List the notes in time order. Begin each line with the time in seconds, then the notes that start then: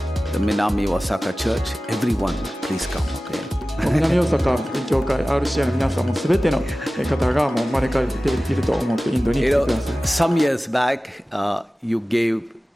Already playing: C#4 D#4 F#4 G#4 B4 D#5 G#5 D#6
0.00 D#2
0.07 closed hi-hat
0.14 C#4 D#4 F#4 C#5, kick, closed hi-hat
0.18 G#4
0.25 cross-stick, snare
0.34 closed hi-hat, cabasa
0.43 cross-stick
0.50 B4, snare, closed hi-hat
0.60 cross-stick, snare
0.69 F#1 B4, kick, closed hi-hat, cabasa
0.78 high bongo
0.87 closed hi-hat
0.95 high bongo
1.04 kick, closed hi-hat, cabasa
1.22 snare, closed hi-hat
1.38 C#2 C#4 D#4 F#4 G#4, snare, closed hi-hat, cabasa
1.44 snare, closed hi-hat
1.49 snare, closed hi-hat
1.55 C#4 D#4 F#4, kick, closed hi-hat
1.59 G#4
1.67 cross-stick, high bongo
1.74 closed hi-hat, cabasa
1.84 cross-stick
1.92 snare, closed hi-hat
2.02 snare
2.10 F#1, kick, closed hi-hat, open hi-hat, cabasa
2.19 closed hi-hat, high bongo
2.27 snare, closed hi-hat, reverse cymbal
2.37 snare, closed hi-hat
2.45 snare, closed hi-hat, cabasa
2.55 cabasa
2.62 C#4 D#4 F#4 G#4, snare, closed hi-hat
2.72 closed hi-hat, high bongo
2.81 F#1, snare, closed hi-hat, cabasa
2.89 snare, closed hi-hat, cabasa
2.97 C#2 B3 C#4 E4 B4 D#6, kick, closed hi-hat, crash
3.01 G#4
3.08 cross-stick, snare
3.14 closed hi-hat, cabasa
3.25 cross-stick
3.33 snare, closed hi-hat
3.43 cross-stick, snare
3.51 G#1 G#5, kick, closed hi-hat, cabasa
3.61 high bongo
3.69 E5, closed hi-hat
3.79 high bongo
3.86 E5, kick, closed hi-hat, cabasa
3.96 C#2
4.04 snare, closed hi-hat
4.21 D#2 B3 D#4 E4 G#4, snare, closed hi-hat, cabasa
4.37 B3 C#4 E4 F#5, kick, closed hi-hat
4.41 G#4
4.49 cross-stick
4.57 G#5, closed hi-hat, cabasa
4.67 cross-stick
4.75 snare, closed hi-hat
4.84 snare
4.92 G#1, kick, closed hi-hat, open hi-hat, cabasa
5.02 high bongo
5.10 E5, closed hi-hat
5.27 C#2, closed hi-hat, cabasa
5.45 E5, snare, closed hi-hat, open hi-hat
5.54 B3 D#4 E4 G#4, high bongo
5.63 F#2, snare, closed hi-hat, cabasa
5.72 closed hi-hat
5.79 B3 D#4 E4 D#5 C#6, kick, closed hi-hat
5.83 G#4
5.90 cross-stick, snare
5.98 closed hi-hat, cabasa
6.08 cross-stick
6.16 C#5, snare, closed hi-hat
6.25 cross-stick, snare
6.33 G#1 C#5, kick, closed hi-hat, cabasa
6.43 high bongo
6.51 closed hi-hat
6.61 high bongo
6.69 kick, closed hi-hat, cabasa
6.86 snare, closed hi-hat
7.03 D#2 B3 D#4 E4 G#4, snare, closed hi-hat, cabasa
7.20 B3 D#4 E4 G#4, kick, closed hi-hat
7.31 cross-stick
7.39 closed hi-hat, cabasa
7.49 cross-stick
7.57 snare, closed hi-hat
7.67 snare
7.75 G#1, kick, closed hi-hat, open hi-hat, cabasa
7.84 closed hi-hat, high bongo
7.92 closed hi-hat
8.10 closed hi-hat, cabasa
8.27 D#2 B3 D#4 E4 F#4, snare, closed hi-hat, open hi-hat
8.37 kick, closed hi-hat, high bongo
8.45 F#2, snare, closed hi-hat, cabasa
8.55 closed hi-hat
8.61 B1 C#4 D#4 F#4 G#4 G#5 D#6, kick, closed hi-hat
8.72 cross-stick, snare
8.80 closed hi-hat, cabasa
8.90 cross-stick
8.98 snare, closed hi-hat
9.07 cross-stick, snare
9.16 F#1 F#5, kick, closed hi-hat, cabasa
9.25 high bongo
9.33 D#5, closed hi-hat
9.43 high bongo
9.51 D#5, kick, closed hi-hat, cabasa
9.59 B1 E5
9.66 D#5, snare, closed hi-hat
9.86 C#2 C#4 D#4 F#4 G#4, snare, closed hi-hat, cabasa
10.02 C#4 D#4 F#4 F#5, kick, closed hi-hat
10.06 G#4
10.14 cross-stick
10.21 G#5, closed hi-hat, cabasa
10.31 cross-stick
10.39 snare, closed hi-hat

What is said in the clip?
the Minami Osaka Church, everyone, please come, okay? 南大阪福音教会 RCI の皆さんも全ての 方がもう招かれていると思ってインドに来 You てく know, ださい some years back, uh, you gave